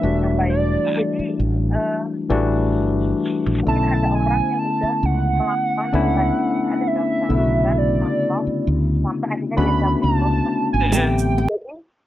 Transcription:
0.00 0.76 E1 medium
0.00 0.02 E3 medium
0.00 1.60 E3 medium
0.00 0.02 G3 medium
0.00 1.60 G3 medium
0.00 0.03 A3 medium
0.00 1.61 A3 medium
0.00 0.04 D4 medium
0.00 1.61 D4 medium
0.00 3.67 E4 medium
0.00 0.44 E5 medium
0.04 1.61 F#4 medium
0.49 1.35 D5 medium
1.19 muted fretless electric bass stroke soft
1.40 1.76 A1 medium
2.29 2.76 A1 medium
2.29 3.48 E3 medium
2.29 3.49 G3 medium
2.29 3.49 A3 medium
2.29 3.49 D4 medium
2.29 3.50 F#4 medium
2.76 3.12 G1 medium
3.46 3.62 A#1 medium
3.65 4.39 B1 medium
3.65 5.24 D3 medium
3.65 5.24 A3 medium
3.65 5.24 B3 soft
3.65 5.25 C#4 medium
3.65 5.25 E4 medium
3.65 4.16 A5 loud
4.15 4.60 G#5 loud
4.59 5.07 A5 medium
4.83 muted fretless electric bass stroke soft
5.03 5.39 C#2 medium
5.03 6.89 F#5 medium
5.93 6.30 C#2 medium
5.93 7.12 A3 medium
5.93 7.12 B3 medium
5.93 7.13 C#4 medium
5.93 7.12 D4 medium
5.93 7.13 E4 medium
6.87 7.80 E5 medium
7.29 8.03 B1 medium
7.29 8.88 C#3 medium
7.29 8.87 D3 medium
7.29 8.87 A3 soft
7.29 8.88 B3 soft
7.29 7.37 E4 soft
7.38 8.92 F#4 medium
7.78 8.67 D5 medium
8.47 muted fretless electric bass stroke soft
8.67 9.03 D2 medium
9.57 9.94 D2 medium
9.57 10.76 A3 medium
9.57 10.76 B3 medium
9.57 10.77 C#4 medium
9.57 10.76 D4 medium
9.57 10.77 F#4 medium
9.57 9.99 B5 loud
10.02 10.39 C#2 medium
10.02 10.69 A5 loud
10.73 10.94 G#1 medium
10.73 10.94 G#5 medium
10.92 11.49 A1 medium
10.92 11.49 D3 medium
10.92 11.10 A3 medium
10.92 11.49 A3 medium
10.92 11.49 B3 soft
10.92 11.49 C4 medium
10.92 11.49 G4 medium
10.92 11.49 G5 loud
10.92 shaker medium
11.18 shaker soft
11.38 muted nylon-string guitar stroke soft

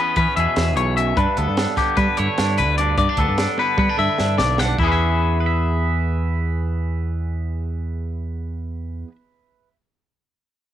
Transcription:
0.00 0.77 E2 medium
0.00 1.16 E3 medium
0.00 1.37 B3 soft
0.00 0.17 C#4 soft
0.00 0.16 B4 medium
0.16 0.26 E3 medium
0.16 1.16 C#4 medium
0.16 0.36 B4 medium
0.16 kick medium
0.16 closed hi-hat medium
0.36 0.46 E2 medium
0.36 1.16 B2 medium
0.36 1.16 G#4 soft
0.36 0.76 E5 medium
0.36 closed hi-hat soft
0.56 0.77 E2 medium
0.56 snare medium
0.56 closed hi-hat medium
0.77 1.12 B1 medium
0.77 0.97 E2 medium
0.77 0.96 C#5 medium
0.77 closed hi-hat soft
0.97 1.17 F#2 medium
0.97 1.17 E5 medium
0.97 closed hi-hat medium
1.17 1.26 G2 medium
1.17 2.78 G2 medium
1.17 1.58 D4 medium
1.17 1.38 B4 medium
1.17 kick medium
1.17 closed hi-hat medium
1.37 1.47 D2 medium
1.37 1.77 B3 medium
1.37 1.77 A4 medium
1.37 closed hi-hat medium
1.48 1.66 G2 medium
1.57 1.97 D4 medium
1.57 snare medium
1.57 closed hi-hat medium
1.77 2.16 D3 medium
1.77 2.99 B3 medium
1.77 1.98 G4 medium
1.77 kick medium
1.77 snare soft
1.77 closed hi-hat medium
1.97 2.06 G3 medium
1.97 2.37 D4 soft
1.97 2.17 B4 medium
1.97 kick medium
1.97 closed hi-hat medium
2.17 2.27 G2 medium
2.17 2.96 D3 medium
2.17 2.98 E4 soft
2.17 2.58 C#5 medium
2.17 closed hi-hat medium
2.38 2.61 G2 medium
2.38 2.78 D4 medium
2.38 snare medium
2.38 closed hi-hat medium
2.58 2.94 D2 medium
2.58 2.78 B4 medium
2.58 closed hi-hat medium
2.78 2.96 G2 medium
2.78 2.97 D4 soft
2.78 2.97 D5 medium
2.78 closed hi-hat medium
2.98 3.07 G2 medium
2.98 4.57 G2 medium
2.98 3.09 B3 medium
2.98 3.18 D5 medium
2.98 kick medium
2.98 closed hi-hat medium
3.09 3.38 D4 soft
3.17 3.27 D2 medium
3.17 3.58 B3 medium
3.17 3.58 A4 medium
3.17 kick medium
3.17 closed hi-hat medium
3.28 3.46 G2 medium
3.38 3.78 D4 soft
3.38 snare loud
3.38 closed hi-hat medium
3.58 3.96 D3 medium
3.58 3.77 B3 medium
3.58 3.78 B4 medium
3.58 high tom soft
3.77 3.87 G3 medium
3.77 3.89 B3 soft
3.77 3.98 B4 medium
3.77 kick medium
3.77 high tom soft
3.89 4.19 D4 soft
3.97 4.07 G2 medium
3.97 4.76 D3 medium
3.97 4.87 E4 soft
3.97 4.38 E5 medium
4.18 4.40 G2 medium
4.18 4.58 D4 medium
4.18 snare medium
4.38 4.74 B1 medium
4.38 4.59 D5 medium
4.38 snare medium
4.58 4.76 G2 medium
4.58 4.77 D4 soft
4.58 4.79 F#5 medium
4.58 snare medium
4.79 9.03 E2 medium
4.79 9.08 E2 medium
4.79 9.09 E3 medium
4.79 4.91 E4 medium
4.79 kick medium
4.83 9.11 B3 medium
4.83 5.40 C#4 medium
4.83 9.07 G#4 medium
4.88 5.46 G#4 soft
4.88 9.12 B4 medium
4.88 9.15 E5 medium
5.40 9.68 B4 medium
5.46 9.74 E5 medium

